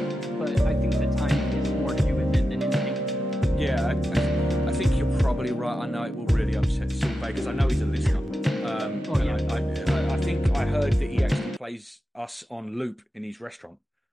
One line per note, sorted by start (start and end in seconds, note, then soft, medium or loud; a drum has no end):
0.00 0.56 D3 medium
0.00 0.49 G3 medium
0.00 0.56 G3 medium
0.00 0.50 A#3 medium
0.00 3.39 A#3 medium
0.00 0.50 D4 medium
0.00 0.50 F4 medium
0.00 0.56 F4 medium
0.00 0.51 A#4 loud
0.00 0.56 C5 medium
0.10 closed hi-hat soft
0.22 closed hi-hat medium
0.22 shaker soft
0.47 closed hi-hat soft
0.55 1.96 C2 loud
0.55 4.82 C3 medium
0.55 1.43 G3 medium
0.55 3.40 G3 medium
0.55 1.44 A#3 medium
0.55 1.43 C4 medium
0.55 6.25 C4 medium
0.55 1.44 D#4 medium
0.55 1.45 A#4 medium
0.55 0.59 C#5 medium
0.55 kick loud
0.55 closed hi-hat medium
0.55 shaker medium
0.60 0.95 D5 loud
0.92 1.61 D#5 loud
0.92 closed hi-hat medium
0.92 shaker soft
1.17 closed hi-hat medium
1.17 shaker medium
1.29 snare loud
1.29 closed hi-hat medium
1.29 shaker medium
1.51 1.62 G3 medium
1.51 1.63 C4 medium
1.51 1.64 D4 medium
1.51 1.64 D#4 medium
1.51 1.64 A#4 medium
1.51 closed hi-hat soft
1.63 3.00 G3 medium
1.63 3.00 C4 medium
1.63 3.01 D4 medium
1.63 3.01 D#4 medium
1.63 3.01 G4 medium
1.63 closed hi-hat medium
1.63 shaker medium
1.88 closed hi-hat soft
1.88 shaker soft
1.98 2.31 D2 loud
1.98 kick medium
1.98 closed hi-hat medium
1.98 shaker medium
2.02 2.57 C5 loud
2.34 kick medium
2.34 closed hi-hat medium
2.34 shaker medium
2.61 2.68 D5 loud
2.61 closed hi-hat soft
2.68 2.72 C5 medium
2.68 shaker medium
2.72 3.40 A#4 medium
2.72 snare loud
2.72 closed hi-hat medium
2.96 closed hi-hat soft
3.08 closed hi-hat medium
3.08 shaker soft
3.33 closed hi-hat soft
3.41 4.05 D2 loud
3.41 4.12 F#3 medium
3.41 4.14 F#3 medium
3.41 6.26 A#3 medium
3.41 4.13 C4 medium
3.41 4.14 D4 medium
3.41 4.14 F4 medium
3.41 4.15 A#4 medium
3.41 4.17 C5 medium
3.41 kick loud
3.41 closed hi-hat medium
3.41 shaker medium
3.67 closed hi-hat soft
3.78 closed hi-hat medium
3.78 shaker soft
4.03 closed hi-hat medium
4.03 shaker soft
4.13 4.76 D2 loud
4.13 4.35 F#3 medium
4.13 4.86 F#3 medium
4.13 4.36 C4 medium
4.13 4.36 D4 medium
4.13 4.37 F4 medium
4.13 4.37 A#4 medium
4.13 4.52 D5 loud
4.13 snare loud
4.13 closed hi-hat medium
4.13 shaker medium
4.36 4.47 F#3 medium
4.36 4.48 C4 medium
4.36 4.48 D4 medium
4.36 4.50 F4 medium
4.36 4.50 A#4 medium
4.48 4.85 F#3 medium
4.48 4.84 C4 medium
4.48 4.84 D4 medium
4.48 4.86 F4 medium
4.48 4.86 A#4 medium
4.48 5.54 C5 medium
4.48 closed hi-hat medium
4.48 shaker soft
4.74 closed hi-hat soft
4.74 shaker soft
4.83 5.16 C2 loud
4.83 6.28 C3 medium
4.83 6.27 D#3 medium
4.83 6.21 G3 medium
4.83 6.21 C4 medium
4.83 6.22 D4 medium
4.83 6.22 D#4 medium
4.83 6.22 A#4 medium
4.83 kick medium
4.83 closed hi-hat medium
4.83 shaker medium
5.20 kick loud
5.20 closed hi-hat medium
5.20 shaker medium
5.47 closed hi-hat soft
6.27 7.68 C2 loud
6.27 7.30 G3 medium
6.27 7.30 C4 medium
6.27 7.31 D4 medium
6.27 7.31 D#4 medium
6.27 7.31 A#4 medium
6.27 kick loud
6.27 closed hi-hat medium
6.27 shaker medium
6.53 closed hi-hat soft
6.63 kick medium
6.63 closed hi-hat medium
6.63 shaker soft
6.89 closed hi-hat medium
6.89 shaker soft
7.01 snare loud
7.01 closed hi-hat medium
7.01 shaker medium
7.24 closed hi-hat soft
7.34 8.22 G3 medium
7.34 8.22 C4 medium
7.34 8.23 D4 medium
7.34 8.23 D#4 medium
7.34 8.23 F4 medium
7.34 8.10 G4 medium
7.34 closed hi-hat medium
7.34 shaker soft
7.60 kick medium
7.60 closed hi-hat soft
7.70 8.03 D2 medium
7.70 closed hi-hat medium
7.70 shaker medium
7.96 closed hi-hat soft
8.06 8.45 A#4 medium
8.06 kick medium
8.06 closed hi-hat medium
8.06 shaker soft
8.30 9.10 G3 medium
8.30 9.10 C4 medium
8.30 9.10 D4 medium
8.30 9.11 D#4 medium
8.30 9.11 A#4 medium
8.30 closed hi-hat soft
8.43 8.81 C5 medium
8.43 snare loud
8.43 closed hi-hat medium
8.43 shaker medium
8.68 closed hi-hat soft
8.79 9.17 D#5 medium
8.79 closed hi-hat medium
8.79 shaker soft
9.05 closed hi-hat soft
9.13 9.76 D2 medium
9.13 9.84 F#3 medium
9.13 9.84 C4 medium
9.13 9.85 D4 medium
9.13 9.86 F4 medium
9.13 9.87 A#4 medium
9.13 9.52 C5 medium
9.13 kick loud
9.13 closed hi-hat medium
9.13 shaker medium
9.39 closed hi-hat soft
9.49 11.30 A#4 medium
9.49 closed hi-hat medium
9.49 shaker soft
9.74 closed hi-hat medium
9.74 shaker soft
9.85 10.47 D2 medium
9.85 10.19 F#3 medium
9.85 10.20 C4 medium
9.85 10.20 D4 medium
9.85 10.21 F4 medium
9.85 10.21 A#4 medium
9.85 snare loud
9.85 closed hi-hat medium
9.85 shaker medium
10.10 closed hi-hat medium
10.20 10.57 F#3 medium
10.20 10.57 C4 medium
10.20 10.56 D4 medium
10.20 10.57 F4 medium
10.20 10.58 C5 medium
10.20 closed hi-hat medium
10.20 shaker soft
10.45 kick medium
10.45 closed hi-hat soft
10.55 10.88 G1 medium
10.55 11.11 G3 medium
10.55 11.11 A#3 medium
10.55 11.12 D4 medium
10.55 11.12 F4 medium
10.55 closed hi-hat medium
10.55 shaker medium
10.59 11.12 A#4 medium
10.82 closed hi-hat soft
10.91 kick medium
10.91 closed hi-hat medium
10.91 shaker medium
11.15 11.57 G3 medium
11.15 11.57 A#3 medium
11.15 11.57 D4 medium
11.15 11.57 F4 medium
11.15 11.57 C5 medium
11.15 kick medium
11.15 closed hi-hat soft
11.29 11.57 A#4 medium
11.29 snare loud
11.29 closed hi-hat medium
11.29 shaker medium
11.54 closed hi-hat soft